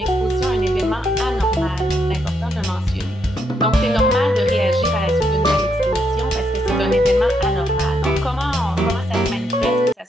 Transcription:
0.05 C2 F#4, kick, ride
0.30 ride
0.42 G1, kick, hi-hat pedal, ride
0.67 ride
0.79 A1 E4, kick, ride
1.04 G4, ride
1.16 B1, kick, hi-hat pedal, ride
1.40 A4, kick, ride
1.52 C#2, kick, ride
1.57 E4
1.77 F#4, ride
1.89 D2, kick, hi-hat pedal, ride
2.14 ride
2.26 E2, kick, ride
2.51 ride
2.63 F#2, kick, hi-hat pedal, ride
2.87 kick, ride
3.00 G2, kick, ride
3.24 kick, ride
3.36 B2, hi-hat pedal, mid tom
3.50 mid tom
3.61 E5, mid tom
3.73 A2 D5, kick, snare, crash
3.98 C5, kick, ride
4.11 G2 B4, kick, hi-hat pedal, ride
4.36 ride
4.47 F#2 C5, kick, ride
4.72 ride
4.84 E2 D5, kick, hi-hat pedal, ride
5.08 B4, ride
5.21 D2 A4, kick, ride
5.45 D5, snare, ride
5.57 A1, hi-hat pedal
5.80 C5, ride
5.93 C2 A4, kick, ride
6.19 ride
6.31 B1, kick, hi-hat pedal, ride
6.55 ride
6.66 A1 G3 B3 C#4 G4, kick, ride
6.91 B4, ride
7.05 B1, kick, hi-hat pedal, ride
7.29 C#5, ride
7.42 C#2 G4, kick, ride
7.66 A4, ride
7.79 D2, kick, hi-hat pedal, ride
8.04 B3 E4 G4, ride
8.16 C#2, kick, ride
8.41 ride
8.53 E2, kick, hi-hat pedal, ride
8.77 F#3 A#3 E4 G4, ride
8.89 F#2, kick, ride
9.13 F#3 A#3 E4 G4, snare, ride
9.26 A#2, kick, hi-hat pedal, ride
9.50 C#5, ride
9.61 B2 A3 D4 F#4 B4, kick, ride
9.87 A4, ride

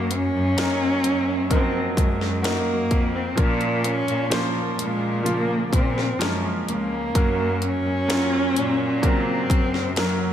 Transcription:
Already playing: F#2 F#3 A#3 D#4 A#4
0.11 C#4, closed hi-hat
0.35 F#2
0.57 F#3 A#3 D#4 A#4, snare, closed hi-hat
1.04 F#2, closed hi-hat
1.50 F3 A#3 C4 D#4 A#4, kick, closed hi-hat
1.56 F#3
1.97 F#2 G#3, kick, closed hi-hat
2.21 snare
2.42 A#3 D#4 F#4 A#4, snare, closed hi-hat
2.91 F2, kick, closed hi-hat
3.15 C4
3.36 A#2 F3 A#3 C#4 A#4, kick, closed hi-hat
3.61 closed hi-hat
3.84 C#4, closed hi-hat
4.08 A#2, closed hi-hat
4.30 F3 A#3 C#4 C5, snare, closed hi-hat
4.78 A#2 G#3, closed hi-hat
5.23 C#3 F3 A#3 F4, closed hi-hat
5.73 A#2 C4, kick, closed hi-hat
5.98 snare
6.19 F#2 F3 G#3 A#3 C#4 A#4, snare, closed hi-hat
6.67 C#2 A#3, closed hi-hat
7.15 F#2 F#3 A#3 C#4 A#4, kick, closed hi-hat
7.62 C#4, closed hi-hat
7.85 F#2
8.08 F#3 A#3 C#4 F4, snare, closed hi-hat
8.55 A#2, closed hi-hat
9.02 C#3 F#3 A#3 C4 A#4, kick, closed hi-hat
9.50 F#2, kick, closed hi-hat
9.74 snare
9.96 F#3 A#3 C#4 A#4, snare, closed hi-hat

